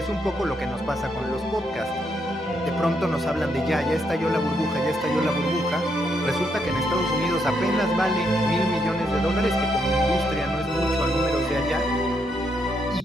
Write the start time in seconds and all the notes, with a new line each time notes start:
Already playing: C2 E3 E4 C5 E5
0.12 G4 E5
0.34 G3 E4 B4 C5 G5
0.55 G4 E5
0.76 C2 A3 E4 A4 C5 A5
0.97 G4 E5
1.19 E4 G4 C5
1.41 G4 E5
1.61 E2 G3 E4 C5 G5
1.85 G4 E5
2.06 E4 B4 C5
2.28 G4 E5
2.47 E2 F3 E4 C5 F5
2.70 G4 E5
2.90 E3 E4 C5 E5
3.12 G4 E5
3.32 E2 E4 C5
3.54 F3 G4 E5 F5
3.74 A3 E4 C5 A5
3.95 G3 G4 E5 G5
4.16 F2 A3 A4 C5 A5
4.40 F4 A4
4.59 A4 C5
4.81 F4 A4
5.01 F2 B3 A4 C5 B5
5.22 D4 F4 A4 D6
5.43 C4 A4 C5 C6
5.63 F4 A4
5.84 F2 D4 A4 B4 C5 D6
6.04 F4 A4
6.24 A4 C5
6.45 F4 A4
6.63 A1 C4 A4 C5 C6
6.84 F4 A4
7.02 A4 C5
7.21 F4 A4
7.41 A1 B3 A4 C5
7.45 B5
7.62 F4 A4
7.83 A3 A4 C5 A5
8.03 F4 A4
8.22 A1 A4 C5
8.44 F4 A4
8.63 A4 C5
8.84 F4 A4
9.00 C2 G3 G4 C5 E5 G5
9.21 E4 E5
9.40 G4 C5
9.60 E4 E5
9.79 C2 G4 C5
10.00 E4 E5
10.23 G4 C5 E5
10.46 E4 E5
10.66 C2 E4 G4 B4 C5 E6
10.86 E4 E5
11.08 G4 C5
11.27 E4 E5
11.47 B1 B3 D4 G4 D5 B5
11.67 F4 B4
11.87 D4 G4
12.07 F4 B4
12.27 B1 B3 D4 G4 B4 B5
12.47 F4 B4
12.66 D4 G4 D5
12.87 F4 B4